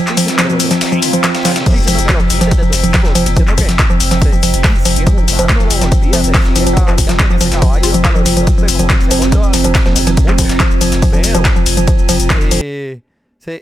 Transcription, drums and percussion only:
0.07 snare, clap, shaker
0.17 open hi-hat, ride, shaker
0.28 snare, closed hi-hat, shaker
0.39 snare, clap, closed hi-hat, ride, shaker
0.50 shaker
0.60 open hi-hat, ride, shaker
0.71 snare, closed hi-hat, shaker
0.81 snare, open hi-hat, ride, shaker
0.92 shaker
1.02 open hi-hat, ride, shaker
1.13 closed hi-hat, shaker
1.24 snare, clap, closed hi-hat, ride, shaker
1.35 snare, ride, shaker
1.45 snare, open hi-hat, ride, shaker
1.56 snare, closed hi-hat, ride, shaker
1.66 kick, closed hi-hat, crash, ride, shaker
1.77 shaker
1.88 open hi-hat, ride, shaker
1.99 closed hi-hat, shaker
2.09 kick, snare, clap, closed hi-hat, ride, shaker
2.20 ride, shaker
2.30 open hi-hat, ride, shaker
2.41 snare, closed hi-hat, shaker
2.51 kick, closed hi-hat, ride, shaker
2.62 shaker
2.73 snare, open hi-hat, ride, shaker
2.84 closed hi-hat, shaker
2.94 kick, snare, clap, open hi-hat, ride, shaker
3.05 snare, shaker
3.15 open hi-hat, ride, shaker
3.26 closed hi-hat, ride, shaker
3.37 kick, closed hi-hat, ride, shaker
3.47 clap, shaker
3.58 kick, open hi-hat, ride, shaker
3.69 snare, closed hi-hat, shaker
3.79 kick, snare, clap, closed hi-hat, ride, shaker
3.90 shaker
4.00 open hi-hat, ride, shaker
4.11 snare, closed hi-hat, shaker
4.22 kick, open hi-hat, ride, shaker
4.33 shaker
4.43 open hi-hat, ride, shaker
4.54 closed hi-hat, shaker
4.64 kick, snare, clap, closed hi-hat, ride, shaker
4.75 shaker
4.85 open hi-hat, ride, shaker
4.96 closed hi-hat, shaker
5.07 kick, closed hi-hat, ride, shaker
5.18 shaker
5.28 open hi-hat, ride, shaker
5.39 closed hi-hat, shaker
5.49 kick, snare, clap, closed hi-hat, ride, shaker
5.60 ride, shaker
5.71 open hi-hat, ride, shaker
5.81 snare, closed hi-hat, shaker
5.92 kick, closed hi-hat, ride, shaker
6.03 shaker
6.13 snare, open hi-hat, ride, shaker
6.24 closed hi-hat, shaker
6.34 kick, snare, clap, open hi-hat, ride, shaker
6.45 snare, shaker
6.56 open hi-hat, ride, shaker
6.67 closed hi-hat, ride, shaker
6.77 kick, closed hi-hat, ride, shaker
6.88 clap, shaker
6.98 kick, open hi-hat, ride, shaker
7.09 snare, closed hi-hat, shaker
7.19 kick, snare, clap, closed hi-hat, ride, shaker
7.30 shaker
7.41 open hi-hat, ride, shaker
7.52 snare, closed hi-hat, shaker
7.62 kick, open hi-hat, ride, shaker
7.73 shaker
7.83 open hi-hat, ride, shaker
7.94 closed hi-hat, shaker
8.05 kick, snare, clap, closed hi-hat, ride, shaker
8.16 shaker
8.26 open hi-hat, ride, shaker
8.37 closed hi-hat, shaker
8.47 kick, closed hi-hat, ride, shaker
8.58 shaker
8.68 open hi-hat, ride, shaker
8.79 closed hi-hat, shaker
8.90 kick, snare, clap, closed hi-hat, ride, shaker
9.01 ride, shaker
9.11 open hi-hat, ride, shaker
9.22 snare, closed hi-hat, shaker
9.32 kick, closed hi-hat, ride, shaker
9.43 shaker
9.53 snare, open hi-hat, ride, shaker
9.64 closed hi-hat, shaker
9.75 kick, snare, clap, open hi-hat, ride, shaker
9.86 snare, shaker
9.96 open hi-hat, ride, shaker
10.07 closed hi-hat, ride, shaker
10.17 kick, closed hi-hat, ride, shaker
10.28 clap, shaker
10.39 kick, open hi-hat, ride, shaker
10.49 snare, closed hi-hat, shaker
10.60 kick, snare, clap, closed hi-hat, ride, shaker
10.71 shaker
10.81 open hi-hat, ride, shaker
10.92 snare, closed hi-hat, shaker
11.02 kick, open hi-hat, ride, shaker
11.13 shaker
11.24 open hi-hat, ride, shaker
11.35 closed hi-hat, shaker
11.45 kick, snare, clap, closed hi-hat, ride, shaker
11.56 shaker
11.66 open hi-hat, ride, shaker
11.77 closed hi-hat, shaker
11.88 kick, closed hi-hat, ride, shaker
11.98 shaker
12.09 open hi-hat, ride, shaker
12.20 closed hi-hat, shaker
12.30 kick, snare, clap, closed hi-hat, ride, shaker
12.41 ride, shaker
12.51 open hi-hat, ride, shaker

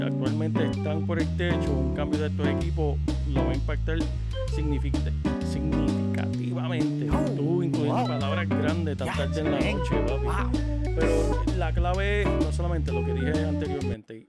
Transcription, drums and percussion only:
0.26 snare, hi-hat pedal, ride
0.73 ride
1.19 snare, hi-hat pedal, ride
1.50 ride
1.67 ride
2.13 snare, hi-hat pedal, ride
2.44 ride
2.61 ride
3.08 snare, hi-hat pedal, ride
3.38 ride
3.54 ride
4.00 snare, hi-hat pedal, ride
4.31 ride
4.48 ride
4.94 snare, hi-hat pedal, ride
5.25 snare, ride
5.41 ride
5.71 snare
5.88 snare, hi-hat pedal, ride
6.18 ride
6.33 ride
6.80 snare, hi-hat pedal, ride
7.11 kick, ride
7.27 ride
7.73 snare, hi-hat pedal, ride
8.05 ride
8.21 ride
8.68 snare, hi-hat pedal, ride
8.99 ride
9.14 ride
9.60 snare, hi-hat pedal, ride
10.08 ride
10.54 snare, hi-hat pedal, ride
10.85 ride
11.01 ride
11.17 snare
11.31 snare
11.47 snare, hi-hat pedal, ride
11.78 kick
11.94 ride
12.40 snare, hi-hat pedal, ride
12.87 ride
13.34 snare, hi-hat pedal, ride
13.65 ride
13.81 ride

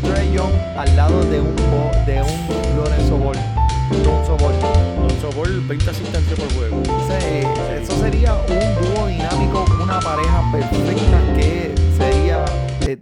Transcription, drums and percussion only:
0.03 snare
0.16 hi-hat pedal, ride
0.38 ride
0.86 hi-hat pedal, ride
1.08 ride
1.22 ride
1.57 hi-hat pedal, ride
1.93 ride
2.28 hi-hat pedal, ride
2.51 snare, ride
2.63 ride
2.85 kick, ride
2.99 hi-hat pedal
3.34 snare, ride
3.56 kick
3.69 hi-hat pedal, ride
3.91 snare
4.04 ride
4.26 kick
4.39 hi-hat pedal, ride
4.51 snare
4.61 snare, ride
4.74 ride
4.96 kick
5.09 hi-hat pedal, ride
5.31 ride
5.45 ride
5.80 hi-hat pedal, ride
5.92 snare
6.03 snare
6.14 ride
6.26 snare
6.36 snare, ride
6.49 hi-hat pedal, ride
6.84 ride
6.97 snare
7.08 snare
7.20 hi-hat pedal, ride
7.42 ride
7.55 ride
7.90 hi-hat pedal, ride
8.12 kick, ride
8.26 ride
8.48 snare, ride
8.61 hi-hat pedal, ride
8.83 snare, ride
8.96 ride
9.18 snare
9.30 hi-hat pedal, ride
9.53 snare
9.66 ride
9.79 snare
9.90 snare
10.01 hi-hat pedal, ride
10.23 kick, ride
10.59 snare
10.72 snare, hi-hat pedal
10.84 snare
10.96 snare
11.07 kick, crash
11.29 kick
11.42 hi-hat pedal, ride
11.76 ride
11.99 snare
12.12 hi-hat pedal, ride
12.47 ride
12.68 ride
12.81 hi-hat pedal, ride

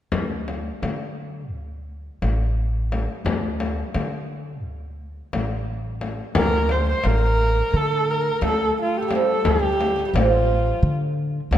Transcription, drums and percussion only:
0.12 frame drum
0.48 frame drum
0.83 frame drum
2.22 frame drum
2.92 frame drum
3.26 frame drum
3.60 frame drum
3.94 frame drum
5.33 frame drum
6.01 frame drum
6.35 frame drum
6.69 frame drum
7.04 frame drum
8.42 frame drum
9.11 frame drum
9.45 frame drum
9.81 frame drum
10.16 frame drum
11.53 frame drum

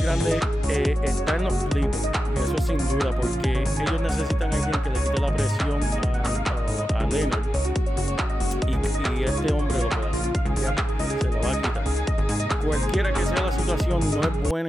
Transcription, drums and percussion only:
0.09 closed hi-hat
0.20 open hi-hat
0.31 closed hi-hat
0.42 kick, clap, closed hi-hat
0.53 closed hi-hat
0.63 open hi-hat
0.74 closed hi-hat
0.85 kick, closed hi-hat
0.96 closed hi-hat
1.07 open hi-hat
1.17 closed hi-hat
1.28 kick, clap, closed hi-hat
1.39 closed hi-hat
1.50 open hi-hat
1.60 closed hi-hat
1.71 kick, closed hi-hat
1.82 closed hi-hat
1.93 open hi-hat
2.04 closed hi-hat
2.14 kick, clap, closed hi-hat
2.25 closed hi-hat
2.36 open hi-hat
2.47 closed hi-hat
2.58 kick, closed hi-hat
2.68 closed hi-hat
2.79 open hi-hat
2.90 closed hi-hat
3.01 kick, clap, closed hi-hat
3.12 closed hi-hat
3.22 open hi-hat
3.33 closed hi-hat
3.44 kick, closed hi-hat
3.55 closed hi-hat
3.66 open hi-hat
3.76 closed hi-hat
3.87 kick, clap, closed hi-hat
3.98 closed hi-hat
4.09 open hi-hat
4.20 closed hi-hat
4.30 kick, closed hi-hat
4.41 closed hi-hat
4.52 open hi-hat
4.63 closed hi-hat
4.73 kick, clap, closed hi-hat
4.84 closed hi-hat
4.95 open hi-hat
5.06 closed hi-hat
5.17 kick, closed hi-hat
5.27 closed hi-hat
5.38 open hi-hat
5.49 closed hi-hat
5.60 kick, clap, closed hi-hat
5.71 closed hi-hat
5.82 open hi-hat
5.92 closed hi-hat
6.03 kick, closed hi-hat
6.14 closed hi-hat
6.25 clap, open hi-hat
6.35 closed hi-hat
6.46 kick, clap, closed hi-hat
6.57 closed hi-hat
6.68 open hi-hat
6.78 closed hi-hat
6.89 kick, closed hi-hat
7.00 closed hi-hat
7.11 open hi-hat
7.22 closed hi-hat
7.32 kick, clap, closed hi-hat
7.43 closed hi-hat
7.54 open hi-hat
7.65 closed hi-hat
7.76 kick, closed hi-hat
7.86 closed hi-hat
7.97 open hi-hat
8.08 closed hi-hat
8.19 kick, clap, closed hi-hat
8.30 closed hi-hat
8.40 open hi-hat
8.51 closed hi-hat
8.62 kick, closed hi-hat
8.73 closed hi-hat
8.83 open hi-hat
8.94 closed hi-hat
9.05 kick, clap, closed hi-hat
9.16 closed hi-hat
9.27 open hi-hat
9.38 closed hi-hat
9.48 kick, closed hi-hat
9.59 closed hi-hat
9.70 open hi-hat
9.81 closed hi-hat
9.91 kick, clap, closed hi-hat
10.02 closed hi-hat
10.13 open hi-hat
10.24 closed hi-hat
10.35 kick, closed hi-hat
10.46 closed hi-hat
10.56 open hi-hat
10.67 closed hi-hat
10.78 kick, clap, closed hi-hat
10.89 closed hi-hat
10.99 open hi-hat
11.10 closed hi-hat
11.21 kick, closed hi-hat
11.32 closed hi-hat
11.43 open hi-hat
11.53 closed hi-hat
11.64 kick, clap, closed hi-hat
11.75 closed hi-hat
11.86 open hi-hat
11.97 closed hi-hat
12.07 kick, closed hi-hat
12.18 closed hi-hat
12.29 open hi-hat
12.40 closed hi-hat
12.50 kick, clap, closed hi-hat
12.61 closed hi-hat
12.72 open hi-hat
12.83 closed hi-hat
12.94 kick, closed hi-hat
13.05 closed hi-hat
13.15 clap, open hi-hat
13.26 closed hi-hat
13.37 kick, clap, closed hi-hat
13.48 closed hi-hat
13.58 open hi-hat
13.69 closed hi-hat
13.80 kick, closed hi-hat
13.91 closed hi-hat
14.01 open hi-hat
14.12 closed hi-hat
14.23 kick, clap, closed hi-hat, high conga
14.34 closed hi-hat
14.45 open hi-hat

